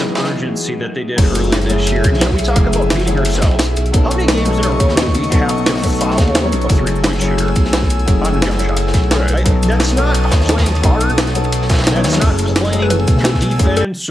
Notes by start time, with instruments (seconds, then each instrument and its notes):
Already playing: analog synth pad E3 F#3 G#4 D#5, grand piano F#3 B3 D#4 E4 G#4
0.15 snare, ride
0.24 snare
1.16 analog synth bass F#1, grand piano F#3 A3 C#4 E4 G#4, analog synth pad G#4 E5, kick, closed hi-hat, crash, ride
1.35 closed hi-hat, ride, shaker
1.44 shaker
1.52 snare, closed hi-hat, ride
1.62 snare, closed hi-hat
1.68 grand piano F#3 A3 C#4 E4 G#4, closed hi-hat, ride, shaker
1.87 closed hi-hat, ride
1.96 ride
2.04 analog synth bass B1, kick, closed hi-hat, ride, shaker
2.14 snare
2.21 snare, closed hi-hat, ride
2.30 kick, snare
2.39 closed hi-hat, ride, shaker
2.48 closed hi-hat
2.54 analog synth bass F#1, grand piano F#3 A3 C#4 E4 G#4, kick, closed hi-hat, ride
2.73 closed hi-hat, ride, shaker
2.82 analog synth bass F#1, shaker
2.90 snare, closed hi-hat, ride
2.99 snare, closed hi-hat
3.06 grand piano F#3 A3 C#4 E4 G#4, closed hi-hat, ride, shaker
3.17 ride
3.25 closed hi-hat, ride
3.34 snare
3.42 analog synth bass B1, kick, snare, closed hi-hat, ride, shaker
3.51 ride
3.59 snare, closed hi-hat, ride
3.77 analog synth bass B1, analog synth pad A3 D#5 C#6, closed hi-hat, ride, shaker
3.86 closed hi-hat
3.92 analog synth bass B1, grand piano F#3 B3 C#4 D#4 A4, kick, closed hi-hat, ride
4.11 closed hi-hat, ride, shaker
4.20 shaker
4.28 snare, closed hi-hat, ride
4.37 snare, closed hi-hat
4.44 grand piano F#3 B3 C#4 D#4 A4, closed hi-hat, ride, shaker
4.63 closed hi-hat, ride
4.72 ride
4.80 analog synth bass D#2, kick, closed hi-hat, ride, shaker
4.89 snare
4.97 snare, closed hi-hat, ride
5.06 kick, snare
5.15 closed hi-hat, ride, shaker
5.24 closed hi-hat
5.30 analog synth bass B1, grand piano F#3 B3 C#4 D#4 A4, kick, closed hi-hat, ride
5.49 closed hi-hat, ride, shaker
5.58 analog synth bass B1, shaker
5.66 snare, closed hi-hat, ride
5.75 snare, closed hi-hat
5.82 grand piano F#3 B3 C#4 D#4 A4, kick, closed hi-hat, ride, shaker
5.92 ride
6.01 closed hi-hat, ride
6.11 snare
6.18 analog synth bass D#2, kick, snare, closed hi-hat, ride, shaker
6.27 ride
6.35 snare, closed hi-hat, ride
6.43 grand piano F#3 B3 C#4 D#4 C#5
6.52 analog synth bass B1, closed hi-hat, ride, shaker
6.62 closed hi-hat
6.68 analog synth bass F#1, grand piano F#3 A3 C#4 E4 G#4, analog synth pad G#5 E6, kick, closed hi-hat, ride
6.87 closed hi-hat, ride, shaker
6.96 shaker
7.04 snare, closed hi-hat, ride
7.13 snare, closed hi-hat
7.19 grand piano F#3 A3 C#4 E4 G#4, closed hi-hat, ride, shaker
7.38 closed hi-hat, ride
7.48 ride
7.56 analog synth bass B1, kick, closed hi-hat, ride, shaker
7.65 snare
7.73 snare, closed hi-hat, ride
7.82 kick, snare
7.90 closed hi-hat, ride, shaker
7.99 closed hi-hat
8.06 analog synth bass F#1, grand piano F#3 A3 C#4 E4 G#4, kick, closed hi-hat, ride
8.25 closed hi-hat, ride, shaker
8.34 analog synth bass F#1, shaker
8.42 snare, closed hi-hat, ride
8.51 snare, closed hi-hat
8.57 grand piano F#3 A3 C#4 E4 G#4, closed hi-hat, ride, shaker
8.69 ride
8.77 closed hi-hat, ride
8.87 snare
8.94 analog synth bass B1, kick, snare, closed hi-hat, ride, shaker
9.03 ride
9.11 snare, closed hi-hat, ride
9.28 analog synth bass B1, analog synth pad C#5 A5 D#6, closed hi-hat, ride, shaker
9.37 closed hi-hat
9.44 analog synth bass B1, grand piano F#3 B3 C#4 D#4 A4, kick, closed hi-hat, ride
9.63 closed hi-hat, ride, shaker
9.72 shaker
9.80 snare, closed hi-hat, ride
9.89 snare, closed hi-hat
9.95 grand piano F#3 B3 C#4 D#4 A4, closed hi-hat, ride, shaker
10.14 closed hi-hat, ride
10.24 ride
10.31 analog synth bass D#2, kick, snare, closed hi-hat, ride, shaker
10.41 snare
10.49 snare, closed hi-hat, ride
10.58 kick, snare, ride
10.66 snare, closed hi-hat, shaker
10.75 closed hi-hat, ride
10.82 analog synth bass B1, grand piano F#3 B3 C#4 D#4 A4, kick, closed hi-hat, ride
11.01 closed hi-hat, ride, shaker
11.10 analog synth bass B1, closed hi-hat, shaker
11.18 snare, closed hi-hat, ride
11.27 snare, closed hi-hat
11.33 grand piano F#3 B3 C#4 D#4 A4, closed hi-hat, ride, shaker
11.44 ride, shaker
11.52 closed hi-hat, ride
11.62 snare
11.69 kick, snare, closed hi-hat, ride, shaker
11.74 snare, ride
11.79 snare, ride
11.82 snare, ride
11.87 snare, closed hi-hat, ride
11.95 grand piano F#3 B3 C#4 D#4 C#5, closed hi-hat
12.04 analog synth bass D#2, snare, closed hi-hat, ride, shaker
12.13 snare, closed hi-hat, ride
12.19 analog synth bass F#1, grand piano F#3 A3 C#4 E4 G#4, analog synth pad A3 G#5 E6, kick, closed hi-hat, crash, ride
12.39 closed hi-hat, ride, shaker
12.48 shaker
12.56 snare, closed hi-hat, ride
12.65 snare, closed hi-hat
12.71 grand piano F#3 A3 C#4 E4 G#4, closed hi-hat, ride, shaker
12.82 synth pluck B4
12.90 synth pluck B4, closed hi-hat, ride
12.99 ride
13.08 analog synth bass B1, kick, closed hi-hat, ride, shaker
13.17 snare
13.24 snare, closed hi-hat, ride
13.34 kick, snare
13.42 closed hi-hat, ride, shaker
13.51 closed hi-hat
13.58 analog synth bass F#1, grand piano F#3 A3 C#4 E4 G#4, kick, closed hi-hat, ride
13.77 synth pluck A4, closed hi-hat, ride, shaker